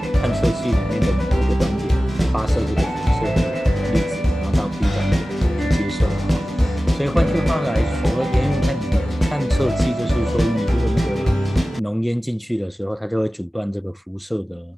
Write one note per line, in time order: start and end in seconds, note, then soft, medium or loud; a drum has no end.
0.00 0.11 G2 medium
0.00 0.11 E3 medium
0.00 0.14 D4 soft
0.00 0.14 G4 soft
0.00 0.14 B4 medium
0.00 muted upright bass stroke medium
0.00 snare soft
0.04 0.13 G3 soft
0.04 0.14 B3 soft
0.14 0.47 G1 medium
0.14 0.31 G2 medium
0.14 0.42 G2 medium
0.14 0.32 D3 medium
0.14 0.44 D3 medium
0.14 0.32 G3 medium
0.14 0.32 B3 medium
0.14 0.31 D4 medium
0.14 0.30 G4 medium
0.14 0.31 D5 medium
0.14 kick loud
0.14 snare soft
0.23 snare soft
0.31 0.41 G3 soft
0.31 0.43 B3 soft
0.31 0.43 D4 medium
0.31 0.43 G4 medium
0.31 0.71 E5 medium
0.31 snare soft
0.42 0.70 G2 medium
0.42 0.71 E3 medium
0.42 0.60 G3 medium
0.42 0.61 B3 medium
0.42 0.60 D4 medium
0.42 0.59 G4 medium
0.42 kick medium
0.42 snare loud
0.42 hi-hat pedal medium
0.60 0.72 G3 soft
0.60 0.72 B3 soft
0.60 0.72 D4 medium
0.60 0.72 G4 medium
0.60 muted upright bass stroke medium
0.60 snare soft
0.67 snare soft
0.72 0.87 A1 medium
0.72 0.90 G2 medium
0.72 1.01 G2 medium
0.72 0.90 D3 medium
0.72 1.02 D3 loud
0.72 0.90 G3 medium
0.72 0.90 B3 medium
0.72 0.89 D4 medium
0.72 0.88 G4 medium
0.72 0.90 D5 medium
0.72 kick loud
0.72 snare soft
0.89 1.00 G3 soft
0.89 1.01 B3 soft
0.89 1.02 D4 medium
0.89 1.02 G4 medium
0.89 1.01 B4 loud
0.89 snare soft
1.01 1.17 B1 medium
1.01 1.29 G2 medium
1.01 1.29 E3 medium
1.01 1.19 G3 medium
1.01 1.19 B3 medium
1.01 1.19 D4 medium
1.01 1.18 G4 medium
1.01 1.19 D5 medium
1.01 kick medium
1.01 snare loud
1.01 hi-hat pedal medium
1.19 1.30 G3 soft
1.19 1.32 B3 soft
1.19 1.32 D4 soft
1.19 1.31 G4 medium
1.19 1.31 B4 loud
1.19 snare soft
1.31 1.64 C2 medium
1.31 1.49 C3 medium
1.31 1.60 C3 medium
1.31 1.49 G3 medium
1.31 1.61 G3 loud
1.31 1.49 C4 medium
1.31 1.48 E4 medium
1.31 2.16 G4 loud
1.31 1.47 G4 medium
1.31 kick loud
1.31 snare soft
1.41 snare soft
1.48 1.60 C4 soft
1.48 1.60 E4 medium
1.48 1.60 G4 medium
1.48 snare soft
1.60 1.88 C3 medium
1.60 1.78 G3 medium
1.60 1.88 A3 loud
1.60 1.78 C4 medium
1.60 1.78 E4 medium
1.60 1.76 G4 medium
1.60 kick medium
1.60 snare loud
1.60 hi-hat pedal medium
1.78 1.88 C4 medium
1.78 1.89 E4 medium
1.78 1.89 G4 medium
1.78 muted upright bass stroke medium
1.78 snare soft
1.89 2.05 B1 medium
1.89 2.07 C3 medium
1.89 2.18 C3 medium
1.89 2.07 G3 medium
1.89 2.19 G3 medium
1.89 2.07 C4 loud
1.89 2.07 E4 medium
1.89 2.05 G4 loud
1.89 kick loud
1.89 snare soft
2.07 2.18 C4 medium
2.07 2.19 E4 medium
2.07 2.19 G4 medium
2.07 snare soft
2.13 snare soft
2.19 2.34 C2 medium
2.19 2.46 C3 medium
2.19 2.36 G3 medium
2.19 2.46 A3 medium
2.19 2.37 C4 medium
2.19 2.36 E4 medium
2.19 2.35 G4 medium
2.19 kick medium
2.19 snare loud
2.19 hi-hat pedal medium
2.36 2.48 C4 soft
2.36 2.49 E4 medium
2.36 2.48 G4 medium
2.36 snare soft
2.48 2.81 D2 loud
2.48 2.66 D3 medium
2.48 2.76 D3 medium
2.48 2.66 F#3 medium
2.48 2.77 A3 medium
2.48 2.66 C4 medium
2.48 2.66 D4 loud
2.48 2.64 A4 loud
2.48 kick loud
2.48 snare soft
2.57 snare soft
2.66 2.76 C4 medium
2.66 2.77 D4 medium
2.66 2.78 A4 medium
2.66 snare soft
2.76 3.05 D3 medium
2.76 2.95 F#3 medium
2.76 3.05 B3 medium
2.76 2.95 C4 medium
2.76 2.94 D4 medium
2.76 2.93 A4 medium
2.76 2.93 F#5 medium
2.76 2.94 A5 medium
2.76 kick medium
2.76 snare loud
2.76 hi-hat pedal medium
2.94 3.06 C4 soft
2.94 3.06 D4 soft
2.94 3.07 A4 medium
2.94 3.05 F#5 medium
2.94 3.06 A5 loud
2.94 muted upright bass stroke medium
2.94 snare soft
3.01 snare soft
3.06 3.40 A1 medium
3.06 3.24 D3 medium
3.06 3.35 D3 medium
3.06 3.24 F#3 medium
3.06 3.37 A3 loud
3.06 3.25 C4 medium
3.06 3.23 D4 medium
3.06 3.22 A4 medium
3.06 3.23 F#5 medium
3.06 3.24 A5 medium
3.06 kick loud
3.06 snare soft
3.23 3.35 C4 soft
3.23 3.36 D4 medium
3.23 3.36 A4 medium
3.23 3.35 C5 medium
3.23 3.36 E5 loud
3.23 snare soft
3.35 3.63 D3 medium
3.35 3.53 F#3 medium
3.35 3.64 B3 medium
3.35 3.54 C4 medium
3.35 3.53 D4 medium
3.35 3.52 A4 medium
3.35 3.52 C5 medium
3.35 3.53 E5 medium
3.35 kick medium
3.35 snare loud
3.35 hi-hat pedal medium
3.53 3.65 C4 soft
3.53 3.65 D4 soft
3.53 3.65 A4 medium
3.53 3.66 C5 medium
3.53 3.66 E5 medium
3.53 muted upright bass stroke medium
3.53 snare soft
3.64 3.99 G1 medium
3.64 3.83 G2 medium
3.64 3.93 G2 medium
3.64 3.83 D3 medium
3.64 3.95 D3 loud
3.64 3.83 G3 medium
3.64 3.83 B3 medium
3.64 3.82 D4 medium
3.64 3.81 G4 loud
3.64 3.82 B4 medium
3.64 3.83 D5 loud
3.64 kick loud
3.64 snare soft
3.75 snare soft
3.82 3.94 G3 soft
3.82 3.95 B3 soft
3.82 3.95 D4 soft
3.82 3.95 G4 medium
3.82 3.93 B4 medium
3.82 3.94 D5 medium
3.82 snare soft
3.94 4.22 G2 medium
3.94 4.22 E3 medium
3.94 4.13 G3 medium
3.94 4.13 B3 medium
3.94 4.12 D4 medium
3.94 4.11 G4 medium
3.94 4.11 B4 medium
3.94 4.11 D5 medium
3.94 kick medium
3.94 snare loud
3.94 hi-hat pedal medium
4.12 4.23 G3 soft
4.12 4.24 B3 soft
4.12 4.24 D4 medium
4.12 4.24 G4 medium
4.12 4.41 D5 loud
4.12 muted upright bass stroke medium
4.12 snare soft
4.24 4.57 D2 medium
4.24 4.42 G2 medium
4.24 4.52 G2 medium
4.24 4.42 D3 medium
4.24 4.54 D3 loud
4.24 4.42 G3 medium
4.24 4.42 B3 medium
4.24 4.41 D4 medium
4.24 4.40 G4 medium
4.24 kick loud
4.24 snare soft
4.41 4.52 G3 soft
4.41 4.53 B3 soft
4.41 4.54 D4 medium
4.41 4.53 G4 medium
4.41 snare soft
4.53 4.81 G2 medium
4.53 4.81 E3 medium
4.53 4.71 G3 medium
4.53 4.71 B3 medium
4.53 4.71 D4 medium
4.53 4.70 G4 medium
4.53 kick medium
4.53 snare loud
4.53 hi-hat pedal medium
4.71 4.83 G3 soft
4.71 4.83 B3 medium
4.71 4.83 D4 medium
4.71 4.83 G4 medium
4.71 muted upright bass stroke medium
4.71 snare soft
4.82 5.15 G1 medium
4.82 5.00 G2 medium
4.82 5.11 G2 medium
4.82 5.12 D3 medium
4.82 5.01 D3 medium
4.82 5.01 G3 medium
4.82 5.00 B3 medium
4.82 5.00 D4 medium
4.82 4.99 G4 medium
4.82 4.99 F5 medium
4.82 kick loud
4.82 snare soft
4.82 crash loud
4.92 snare soft
5.00 5.10 G3 soft
5.00 5.11 B3 soft
5.00 5.12 D4 medium
5.00 5.12 G4 medium
5.00 5.12 D5 medium
5.00 snare soft
5.11 5.39 G2 medium
5.11 5.39 E3 loud
5.11 5.29 G3 medium
5.11 5.29 B3 medium
5.11 5.29 D4 medium
5.11 5.28 G4 medium
5.11 5.29 A#4 medium
5.11 kick medium
5.11 snare loud
5.11 hi-hat pedal medium
5.29 5.41 G3 soft
5.29 5.41 B3 soft
5.29 5.41 D4 medium
5.29 5.41 G4 medium
5.29 muted upright bass stroke medium
5.29 snare soft
5.36 snare soft
5.41 5.74 D2 medium
5.41 5.70 G2 medium
5.41 5.59 G2 medium
5.41 5.59 D3 medium
5.41 5.71 D3 medium
5.41 5.59 G3 medium
5.41 5.59 B3 medium
5.41 5.58 D4 medium
5.41 5.58 F4 medium
5.41 5.57 G4 loud
5.41 kick loud
5.41 snare soft
5.58 5.70 G3 soft
5.58 5.71 B3 soft
5.58 5.69 D4 medium
5.58 5.71 D4 medium
5.58 5.71 G4 medium
5.58 snare soft
5.71 5.98 G2 medium
5.71 5.98 E3 medium
5.71 5.88 G3 medium
5.71 5.89 B3 medium
5.71 6.56 D4 medium
5.71 5.88 D4 medium
5.71 5.87 G4 medium
5.71 kick medium
5.71 snare loud
5.71 hi-hat pedal medium
5.88 5.99 G3 soft
5.88 6.00 B3 soft
5.88 6.00 D4 soft
5.88 6.00 G4 medium
5.88 muted upright bass stroke medium
5.88 snare soft
6.00 6.33 G1 loud
6.00 6.17 G2 medium
6.00 6.28 G2 medium
6.00 6.18 D3 medium
6.00 6.29 D3 loud
6.00 6.18 G3 medium
6.00 6.18 B3 medium
6.00 6.17 D4 medium
6.00 6.16 G4 medium
6.00 kick loud
6.00 snare soft
6.09 snare soft
6.17 6.28 G3 soft
6.17 6.29 B3 medium
6.17 6.30 D4 medium
6.17 6.29 G4 medium
6.17 snare soft
6.29 6.56 G2 medium
6.29 6.56 E3 medium
6.29 6.47 G3 medium
6.29 6.47 B3 medium
6.29 6.46 D4 medium
6.29 6.45 G4 medium
6.29 kick medium
6.29 snare loud
6.29 hi-hat pedal medium
6.47 6.58 G3 soft
6.47 6.58 B3 medium
6.47 6.59 D4 medium
6.47 6.59 G4 medium
6.47 muted upright bass stroke medium
6.47 snare soft
6.59 6.91 D2 medium
6.59 6.87 G2 medium
6.59 6.76 G2 medium
6.59 6.88 D3 medium
6.59 6.76 D3 medium
6.59 6.77 G3 loud
6.59 6.77 B3 medium
6.59 6.76 D4 medium
6.59 6.75 G4 loud
6.59 kick loud
6.59 snare soft
6.76 6.87 G3 medium
6.76 6.88 B3 medium
6.76 6.88 D4 medium
6.76 6.88 G4 medium
6.76 snare soft
6.87 7.15 G2 medium
6.87 7.15 E3 medium
6.87 7.05 G3 medium
6.87 7.05 B3 medium
6.87 7.05 D4 medium
6.87 7.04 G4 medium
6.87 kick medium
6.87 snare loud
6.87 hi-hat pedal medium
7.05 7.16 G3 medium
7.05 7.17 B3 medium
7.05 7.17 D4 medium
7.05 7.17 G4 medium
7.05 muted upright bass stroke medium
7.05 snare soft
7.16 7.50 G1 loud
7.16 7.34 G2 medium
7.16 7.45 G2 medium
7.16 7.34 D3 medium
7.16 7.47 D3 loud
7.16 7.35 G3 medium
7.16 7.35 B3 medium
7.16 7.34 D4 medium
7.16 7.33 G4 medium
7.16 7.33 B4 medium
7.16 7.33 D5 medium
7.16 kick loud
7.16 snare soft
7.26 snare soft
7.34 7.45 G3 soft
7.34 7.46 B3 soft
7.34 7.47 D4 soft
7.34 7.46 G4 medium
7.34 7.44 B4 medium
7.34 7.45 D5 medium
7.34 snare soft
7.45 7.73 G2 medium
7.45 7.74 E3 loud
7.45 7.64 G3 medium
7.45 7.64 B3 medium
7.45 7.63 D4 medium
7.45 7.62 G4 medium
7.45 7.62 B4 medium
7.45 7.62 D5 medium
7.45 kick medium
7.45 snare loud
7.45 hi-hat pedal medium
7.63 7.75 G3 soft
7.63 7.75 B3 medium
7.63 7.75 D4 medium
7.63 7.75 G4 medium
7.63 7.73 D5 medium
7.63 7.74 F5 medium
7.63 muted upright bass stroke medium
7.63 snare soft
7.74 8.08 D2 medium
7.74 7.93 G2 medium
7.74 8.04 G2 medium
7.74 7.93 D3 medium
7.74 8.05 D3 medium
7.74 7.93 G3 medium
7.74 7.93 B3 medium
7.74 7.92 D4 medium
7.74 7.91 G4 medium
7.74 7.91 D5 medium
7.74 7.91 F5 loud
7.74 kick loud
7.74 snare soft
7.92 8.02 G3 soft
7.92 8.03 B3 soft
7.92 8.04 D4 medium
7.92 8.05 G4 medium
7.92 8.03 D5 medium
7.92 8.04 F5 loud
7.92 snare soft
8.03 8.32 G2 medium
8.03 8.32 E3 medium
8.03 8.22 G3 medium
8.03 8.22 B3 medium
8.03 8.21 D4 medium
8.03 8.20 G4 medium
8.03 8.19 B4 medium
8.03 8.20 G5 medium
8.03 kick medium
8.03 snare loud
8.03 hi-hat pedal medium
8.20 8.33 G3 soft
8.20 8.33 B3 soft
8.20 8.33 D4 medium
8.20 8.33 G4 medium
8.20 8.32 B4 medium
8.20 8.32 G5 loud
8.20 muted upright bass stroke medium
8.20 snare soft
8.33 8.67 G1 medium
8.33 8.51 G2 medium
8.33 8.62 G2 medium
8.33 8.51 D3 medium
8.33 8.63 D3 loud
8.33 8.51 G3 medium
8.33 8.51 B3 medium
8.33 8.50 D4 medium
8.33 8.49 G4 medium
8.33 8.50 B4 medium
8.33 8.50 G5 medium
8.33 kick loud
8.33 snare soft
8.42 snare soft
8.50 8.61 G3 soft
8.50 8.62 B3 soft
8.50 8.63 D4 medium
8.50 8.63 G4 medium
8.50 9.08 D5 loud
8.50 snare soft
8.62 8.90 G2 medium
8.62 8.90 E3 medium
8.62 8.80 G3 medium
8.62 8.81 B3 medium
8.62 8.80 D4 medium
8.62 8.79 G4 medium
8.62 kick medium
8.62 snare loud
8.62 hi-hat pedal medium
8.80 8.91 G3 soft
8.80 8.92 B3 soft
8.80 8.92 D4 soft
8.80 8.92 G4 medium
8.80 muted upright bass stroke medium
8.80 snare soft
8.92 9.25 D2 medium
8.92 9.10 G2 loud
8.92 9.21 G2 medium
8.92 9.10 D3 medium
8.92 9.22 D3 loud
8.92 9.10 G3 medium
8.92 9.09 B3 medium
8.92 9.09 D4 medium
8.92 9.07 G4 loud
8.92 kick loud
8.92 snare soft
9.08 9.20 G3 soft
9.08 9.20 B3 medium
9.08 9.21 D4 medium
9.08 9.21 G4 medium
9.08 snare soft
9.21 9.49 G2 medium
9.21 9.49 E3 medium
9.21 9.39 G3 medium
9.21 9.39 B3 medium
9.21 9.38 D4 medium
9.21 9.37 G4 medium
9.21 9.38 A4 medium
9.21 kick medium
9.21 snare loud
9.21 hi-hat pedal medium
9.38 9.50 G3 soft
9.38 9.50 B3 soft
9.38 9.51 D4 soft
9.38 9.51 G4 medium
9.38 9.50 B4 loud
9.38 muted upright bass stroke medium
9.38 snare soft
9.50 9.83 G1 medium
9.50 9.68 G2 medium
9.50 9.79 G2 medium
9.50 9.68 D3 medium
9.50 9.80 D3 loud
9.50 9.68 G3 medium
9.50 9.68 B3 medium
9.50 9.68 D4 medium
9.50 9.66 G4 medium
9.50 9.68 D5 loud
9.50 kick loud
9.50 snare soft
9.59 snare soft
9.68 9.79 G3 soft
9.68 9.80 B3 soft
9.68 9.81 D4 medium
9.68 9.80 G4 medium
9.68 10.08 E5 medium
9.68 snare soft
9.80 10.07 G2 medium
9.80 10.07 E3 medium
9.80 9.97 G3 medium
9.80 9.98 B3 medium
9.80 9.97 D4 medium
9.80 9.96 G4 medium
9.80 kick medium
9.80 snare loud
9.80 hi-hat pedal medium
9.97 10.09 G3 soft
9.97 10.09 B3 medium
9.97 10.09 D4 medium
9.97 10.09 G4 medium
9.97 muted upright bass stroke medium
9.97 snare soft
10.09 10.42 D2 medium
10.09 10.37 G2 medium
10.09 10.27 G2 medium
10.09 10.38 D3 medium
10.09 10.27 D3 medium
10.09 10.27 G3 medium
10.09 10.27 B3 medium
10.09 10.26 D4 medium
10.09 10.25 G4 medium
10.09 10.27 D5 medium
10.09 kick loud
10.09 snare soft
10.26 10.37 G3 soft
10.26 10.38 B3 soft
10.26 10.39 D4 medium
10.26 10.38 G4 medium
10.26 10.38 B4 medium
10.26 snare soft
10.38 10.65 G2 medium
10.38 10.66 E3 medium
10.38 10.56 G3 medium
10.38 10.56 B3 medium
10.38 10.55 D4 medium
10.38 10.54 G4 medium
10.38 10.56 D5 medium
10.38 kick medium
10.38 snare loud
10.38 hi-hat pedal medium
10.56 10.67 G3 soft
10.56 10.68 B3 soft
10.56 10.68 D4 soft
10.56 10.68 G4 medium
10.56 10.68 B4 loud
10.56 muted upright bass stroke medium
10.56 snare soft
10.67 11.01 C2 medium
10.67 10.85 C3 medium
10.67 10.96 C3 medium
10.67 10.85 G3 medium
10.67 10.97 G3 loud
10.67 10.85 C4 medium
10.67 10.86 E4 medium
10.67 11.53 G4 loud
10.67 10.84 G4 medium
10.67 kick loud
10.67 snare soft
10.77 snare soft
10.85 10.97 C4 soft
10.85 10.97 E4 soft
10.85 10.97 G4 medium
10.85 snare soft
10.97 11.24 C3 medium
10.97 11.14 G3 medium
10.97 11.24 A3 medium
10.97 11.15 C4 medium
10.97 11.14 E4 medium
10.97 11.13 G4 medium
10.97 kick medium
10.97 snare loud
10.97 hi-hat pedal medium
11.14 11.26 C4 medium
11.14 11.26 E4 medium
11.14 11.26 G4 medium
11.14 snare soft
11.26 11.59 G2 medium
11.26 11.44 C3 medium
11.26 11.55 C3 medium
11.26 11.44 G3 medium
11.26 11.56 G3 medium
11.26 11.44 C4 medium
11.26 11.44 E4 medium
11.26 11.42 G4 loud
11.26 kick loud
11.26 snare soft
11.44 11.55 C4 soft
11.44 11.56 E4 medium
11.44 11.55 G4 medium
11.44 snare soft
11.55 11.79 C3 medium
11.55 11.73 G3 medium
11.55 11.79 A3 medium
11.55 11.73 C4 medium
11.55 11.73 E4 medium
11.55 11.71 G4 medium
11.55 kick medium
11.55 snare loud
11.55 hi-hat pedal medium
11.72 11.79 C4 soft
11.72 11.79 E4 medium
11.72 11.79 G4 medium
11.72 muted upright bass stroke medium
11.72 snare soft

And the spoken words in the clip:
探测器里面的某一个端点发射这个辐射的粒子，然后到 B 端点去接受嘛，哈。所以换句话来说，烟雾探警探测器就是说，你如果那个浓烟进去的时候，它就会阻断这个辐射的